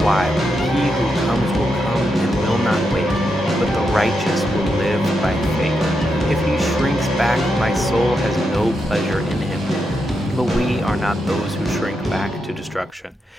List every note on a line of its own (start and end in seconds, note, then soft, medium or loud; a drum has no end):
0.00 0.14 D#2 loud
0.00 0.17 D#3 medium
0.00 0.18 A#3 loud
0.00 0.18 D#4 medium
0.00 0.39 D#5 loud
0.00 kick loud
0.00 crash loud
0.18 0.34 D#2 loud
0.18 0.35 D#3 medium
0.18 0.35 A#3 medium
0.18 0.37 D#4 medium
0.18 crash medium
0.37 0.55 D#3 medium
0.37 0.56 A#3 loud
0.37 0.56 D#4 loud
0.37 0.58 F5 loud
0.37 snare loud
0.37 crash medium
0.41 0.54 B1 medium
0.56 0.73 C2 medium
0.56 0.74 C3 medium
0.56 0.77 G3 medium
0.56 0.76 C4 loud
0.56 1.70 G5 loud
0.56 kick loud
0.56 crash medium
0.76 0.92 C2 medium
0.76 0.93 C3 loud
0.76 0.95 G3 medium
0.76 0.95 C4 loud
0.76 crash medium
0.94 1.11 C3 medium
0.94 1.13 G3 medium
0.94 1.13 C4 medium
0.94 crash medium
0.98 1.12 C2 loud
1.07 snare soft
1.13 1.33 C3 medium
1.13 1.34 G3 medium
1.13 1.35 C4 medium
1.13 snare loud
1.13 crash medium
1.17 1.45 C2 medium
1.34 1.51 C3 loud
1.34 1.53 G3 loud
1.34 1.53 C4 loud
1.34 kick medium
1.34 crash medium
1.52 1.69 C2 loud
1.52 1.71 C3 medium
1.52 1.73 G3 loud
1.52 1.73 C4 medium
1.52 kick loud
1.52 crash medium
1.73 1.88 C2 medium
1.73 1.91 C3 medium
1.73 1.93 G3 medium
1.73 1.93 C4 medium
1.73 crash medium
1.92 2.08 C2 loud
1.92 2.10 C3 medium
1.92 2.12 G3 loud
1.92 2.13 C4 loud
1.92 snare medium
2.11 2.28 G2 medium
2.11 2.30 C3 medium
2.11 2.33 G3 medium
2.11 2.32 C4 medium
2.11 snare loud
2.32 2.47 G1 medium
2.32 2.49 G2 loud
2.32 2.50 D3 loud
2.32 2.51 G3 loud
2.32 kick loud
2.32 crash loud
2.50 2.65 G1 loud
2.50 2.70 G2 medium
2.50 2.70 D3 medium
2.50 2.72 G3 medium
2.50 2.87 D5 medium
2.50 crash medium
2.62 snare soft
2.70 2.84 G1 medium
2.70 2.89 G2 medium
2.70 2.89 D3 medium
2.70 2.91 G3 medium
2.70 snare loud
2.70 crash medium
2.90 3.05 G1 medium
2.90 3.09 G2 loud
2.90 3.09 D3 loud
2.90 3.12 G3 loud
2.90 3.09 C5 medium
2.90 kick medium
2.90 crash medium
3.07 3.24 G1 loud
3.07 3.27 G2 loud
3.07 3.29 D3 loud
3.07 3.48 D5 medium
3.07 kick loud
3.07 crash medium
3.12 3.29 G3 loud
3.28 3.43 G1 medium
3.28 3.46 G2 medium
3.28 3.47 D3 medium
3.28 3.48 G3 loud
3.28 crash medium
3.46 3.62 G1 medium
3.46 3.65 G2 loud
3.46 3.66 D3 loud
3.46 3.68 G3 loud
3.46 3.67 F5 loud
3.46 snare loud
3.46 crash medium
3.66 3.82 F1 medium
3.66 3.85 G2 medium
3.66 3.87 D3 medium
3.66 3.88 G3 loud
3.66 4.84 G5 loud
3.66 kick medium
3.66 crash medium
3.86 4.02 G1 medium
3.86 4.05 G2 loud
3.86 4.07 D3 loud
3.86 4.08 G3 loud
3.86 kick loud
3.86 crash loud
4.06 4.20 G1 medium
4.06 4.24 G2 loud
4.06 4.24 D3 medium
4.06 4.26 G3 medium
4.06 crash medium
4.25 4.54 G1 medium
4.25 4.44 G2 medium
4.25 4.44 D3 medium
4.25 4.46 G3 loud
4.25 snare loud
4.25 crash medium
4.45 4.63 G2 loud
4.45 4.64 D3 loud
4.45 4.66 G3 loud
4.45 kick medium
4.45 snare soft
4.45 crash medium
4.64 4.80 G1 loud
4.64 4.83 G2 medium
4.64 4.84 D3 medium
4.64 4.85 G3 loud
4.64 kick loud
4.64 crash medium
4.83 4.98 G1 medium
4.83 5.02 G2 medium
4.83 5.04 D3 medium
4.83 5.05 G3 loud
4.83 crash medium
5.02 5.17 G1 loud
5.02 5.22 G2 loud
5.02 5.23 D3 loud
5.02 5.25 G3 loud
5.02 snare loud
5.02 crash medium
5.23 5.38 D2 medium
5.23 5.41 G2 medium
5.23 5.41 D3 loud
5.23 5.42 G3 medium
5.23 kick medium
5.23 crash medium
5.42 5.57 D#2 loud
5.42 5.60 D#3 loud
5.42 5.61 A#3 loud
5.42 5.62 D#4 loud
5.42 kick loud
5.42 crash medium
5.60 5.75 D#2 loud
5.60 5.80 D#3 medium
5.60 5.81 A#3 loud
5.60 5.81 D#4 loud
5.60 5.79 D#5 loud
5.60 crash medium
5.79 5.95 D#2 medium
5.79 6.00 D#3 loud
5.79 6.01 A#3 medium
5.79 6.02 D#4 loud
5.79 6.00 D5 medium
5.79 snare loud
5.79 crash medium
5.99 6.16 D#2 medium
5.99 6.19 D#3 loud
5.99 6.19 A#3 loud
5.99 6.21 D#4 loud
5.99 6.54 C5 loud
5.99 kick medium
5.99 snare soft
5.99 crash medium
6.20 6.35 D#2 loud
6.20 6.39 D#3 medium
6.20 6.39 A#3 medium
6.20 6.40 D#4 loud
6.20 kick loud
6.20 crash medium
6.40 6.55 D#2 loud
6.40 6.57 D#3 medium
6.40 6.59 A#3 medium
6.40 6.58 D#4 loud
6.40 crash medium
6.58 6.80 D2 loud
6.58 6.77 D#3 loud
6.58 6.78 A#3 loud
6.58 6.78 D#4 loud
6.58 6.77 D5 loud
6.58 snare loud
6.58 crash loud
6.77 6.94 C2 loud
6.77 6.96 C3 loud
6.77 6.96 G3 loud
6.77 6.97 C4 loud
6.77 6.96 C5 loud
6.77 kick loud
6.77 crash medium
6.97 7.12 C2 loud
6.97 7.15 C3 loud
6.97 7.16 G3 loud
6.97 7.18 C4 loud
6.97 7.38 E5 loud
6.97 crash loud
7.16 7.31 C2 medium
7.16 7.34 C3 medium
7.16 7.34 G3 loud
7.16 7.35 C4 loud
7.16 crash medium
7.28 snare soft
7.35 7.66 C2 medium
7.35 7.55 C3 medium
7.35 7.56 G3 loud
7.35 7.57 C4 medium
7.35 8.11 G5 medium
7.35 snare loud
7.35 crash medium
7.56 7.74 C3 loud
7.56 7.75 G3 loud
7.56 7.75 C4 loud
7.56 kick medium
7.56 crash medium
7.75 7.90 C2 loud
7.75 7.92 C3 loud
7.75 7.94 G3 loud
7.75 7.95 C4 medium
7.75 kick loud
7.75 crash medium
7.94 8.09 C2 medium
7.94 8.13 C3 medium
7.94 8.14 G3 medium
7.94 8.14 C4 medium
7.94 crash medium
8.14 8.29 C2 medium
8.14 8.33 C3 loud
8.14 8.34 G3 medium
8.14 8.34 C4 loud
8.14 snare medium
8.34 8.49 F#1 medium
8.34 8.52 C3 medium
8.34 8.53 G3 medium
8.34 8.53 C4 medium
8.34 snare medium
8.53 8.68 G1 loud
8.53 8.71 G2 medium
8.53 8.72 D3 loud
8.53 8.72 G3 loud
8.53 kick loud
8.53 open hi-hat medium
8.73 8.86 D2 medium
8.73 8.90 G2 medium
8.73 8.90 D3 medium
8.73 open hi-hat medium
8.92 9.18 G1 medium
8.92 9.09 G2 medium
8.92 9.10 D3 medium
8.92 9.11 G3 loud
8.92 snare loud
8.92 open hi-hat medium
9.10 9.28 G2 medium
9.10 9.29 D3 medium
9.10 kick medium
9.10 open hi-hat medium
9.30 9.44 G1 medium
9.30 9.48 G2 medium
9.30 9.48 D3 medium
9.30 kick loud
9.30 open hi-hat medium
9.50 9.64 G1 medium
9.50 9.68 G2 medium
9.50 9.69 D3 medium
9.50 9.69 G3 loud
9.50 open hi-hat medium
9.59 snare soft
9.69 9.83 G1 medium
9.69 9.87 G2 medium
9.69 9.88 D3 medium
9.69 snare loud
9.69 open hi-hat medium
9.89 10.02 C2 medium
9.89 10.07 G2 medium
9.89 10.07 D3 medium
9.89 open hi-hat medium
10.08 10.22 G1 medium
10.08 10.26 G2 medium
10.08 10.26 D3 loud
10.08 10.27 G3 loud
10.08 kick loud
10.08 open hi-hat medium
10.26 10.40 G1 medium
10.26 10.45 G2 medium
10.26 10.45 D3 medium
10.26 open hi-hat medium
10.46 10.65 G2 loud
10.46 10.60 G2 medium
10.46 10.65 D3 medium
10.46 10.66 G3 medium
10.46 snare loud
10.46 open hi-hat medium
10.66 10.81 G1 medium
10.66 10.84 G2 medium
10.66 10.84 D3 medium
10.66 kick medium
10.66 open hi-hat medium
10.87 11.00 G1 loud
10.87 11.04 G2 medium
10.87 11.04 D3 medium
10.87 kick loud
10.87 open hi-hat medium
11.05 11.20 F1 medium
11.05 11.24 G2 medium
11.05 11.24 D3 medium
11.05 11.25 G3 loud
11.05 open hi-hat soft
11.25 11.38 F1 medium
11.25 11.44 G2 medium
11.25 11.44 D3 medium
11.25 snare loud
11.25 open hi-hat medium
11.45 11.58 G1 medium
11.45 11.63 G2 medium
11.45 11.62 D3 medium
11.45 open hi-hat soft
11.64 11.76 G1 medium
11.64 11.76 G2 medium
11.64 11.76 D3 medium
11.64 11.77 G3 loud
11.64 kick loud
11.64 snare medium
12.03 12.23 G1 medium
12.03 12.19 G2 medium
12.03 12.19 D3 medium
12.03 12.19 G3 loud
12.03 kick loud
12.03 crash medium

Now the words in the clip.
while he who comes will come and will not wait, but the righteous will live by faith. If he shrinks back, my soul has no pleasure in him." But we are not those who shrink back to destruction,